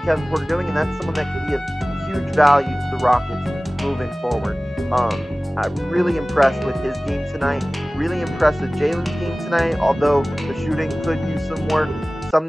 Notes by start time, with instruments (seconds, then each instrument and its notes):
Already playing: kamancheh A4
0.03 fretless electric bass F#1
0.16 kamancheh G#4, low conga, shaker
0.35 closed hi-hat, djembe tone, shaker
0.49 fretless electric bass F#1, kamancheh A4, closed hi-hat, shaker
0.69 synth pluck F#3
0.82 synth pluck F#3, kick, shaker
1.02 fretless electric bass F#1, synth pluck F#3, closed hi-hat, low conga, shaker
1.15 synth pluck F#3, kamancheh F#5, finger snap, closed hi-hat, shaker
1.35 djembe bass
1.48 synth pluck E3, kick, djembe slap, shaker
1.68 fretless electric bass F#1, closed hi-hat, shaker
1.81 synth pluck F#3, kamancheh E5, kick, closed hi-hat, low conga, shaker
2.14 fretless electric bass F#1, synth pluck B3, kamancheh C#5, djembe bass, shaker
2.33 synth pluck F#3, closed hi-hat, shaker
2.47 kamancheh F#5, finger snap, closed hi-hat, shaker
2.66 fretless electric bass F#1, low conga
2.80 shaker
2.99 closed hi-hat, djembe tone, shaker
3.13 fretless electric bass F#1, kamancheh E5, kick, closed hi-hat, shaker
3.32 synth pluck F#3
3.46 synth pluck F#3, kamancheh C#5, low conga, shaker
3.65 fretless electric bass F#1, synth pluck F#3, closed hi-hat, djembe slap, shaker
3.78 synth pluck F#3, kamancheh D#5, finger snap, closed hi-hat, shaker
3.98 djembe slap, djembe tone
4.11 synth pluck E3, shaker
4.31 fretless electric bass C#2, closed hi-hat, djembe bass, low conga, shaker
4.44 synth pluck F#3, kamancheh C#5, kick, closed hi-hat, shaker
4.77 fretless electric bass F#1, synth pluck B3, djembe tone, djembe bass, shaker
4.97 synth pluck F#3, closed hi-hat, shaker
5.11 finger snap, closed hi-hat, low conga, shaker
5.30 fretless electric bass F#1, djembe tone
5.44 shaker
5.63 closed hi-hat, djembe tone, shaker
5.76 fretless electric bass F#2, kamancheh B4, kick, closed hi-hat, swell, shaker
5.96 synth pluck F#3, low conga
6.09 synth pluck F#3, kick, djembe slap, shaker
6.29 fretless electric bass C#2, synth pluck F#3, closed hi-hat, shaker
6.42 synth pluck F#3, kamancheh D#5, finger snap, closed hi-hat, shaker
6.62 finger snap, djembe bass
6.75 synth pluck E3, kick, djembe slap, low conga, shaker
6.95 fretless electric bass F#1, closed hi-hat, shaker
7.08 ambient pad C#3, synth pluck F#3, kamancheh C#5, synth texture F#5, kick, closed hi-hat, shaker
7.31 ambient pad F#3 B3
7.41 fretless electric bass F#1, synth pluck B3, kamancheh A4, low conga, djembe bass, shaker
7.51 ambient pad E4
7.61 synth pluck F#3, closed hi-hat, shaker
7.65 ambient pad A3
7.74 kamancheh G#4, finger snap, closed hi-hat, shaker
7.94 fretless electric bass F#1
8.08 kamancheh F#4, shaker
8.27 closed hi-hat, djembe tone, low conga, shaker
8.40 fretless electric bass F#1, kick, closed hi-hat, shaker
8.60 synth pluck F#3
8.73 synth pluck F#3, kamancheh F#4, shaker
8.92 fretless electric bass F#1, synth pluck F#3, closed hi-hat, djembe slap, shaker
9.06 synth pluck F#3, kamancheh D#5, finger snap, closed hi-hat, low conga, shaker
9.25 djembe slap, djembe tone
9.39 synth pluck E3, shaker
9.58 fretless electric bass C#2, closed hi-hat, djembe bass, shaker
9.72 synth pluck F#3, kamancheh C#5, kick, closed hi-hat, shaker
9.91 low conga
10.04 fretless electric bass F#1, synth pluck B3, kamancheh A4, djembe bass, shaker
10.24 synth pluck F#3, closed hi-hat, shaker
10.32 kamancheh C#5
10.38 kamancheh B4, finger snap, closed hi-hat, shaker
10.57 fretless electric bass F#1
10.71 kamancheh C#5, low conga, shaker
10.89 closed hi-hat, djembe tone, shaker
11.03 fretless electric bass F#1, closed hi-hat, shaker
11.23 synth pluck F#3
11.37 synth pluck F#3, kick, shaker
11.56 fretless electric bass F#1, synth pluck F#3, closed hi-hat, low conga, shaker
11.69 synth pluck F#3, kamancheh A4, finger snap, closed hi-hat, shaker
11.88 djembe bass
12.02 synth pluck E3, kick, djembe slap, shaker
12.22 fretless electric bass F#1, closed hi-hat, shaker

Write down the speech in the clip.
Kevin Porter doing, and that's someone that could be of huge value to the Rockets moving forward. Um, I'm really impressed with his game tonight. Really impressed with Jalen's game tonight, although the shooting could use some work. Some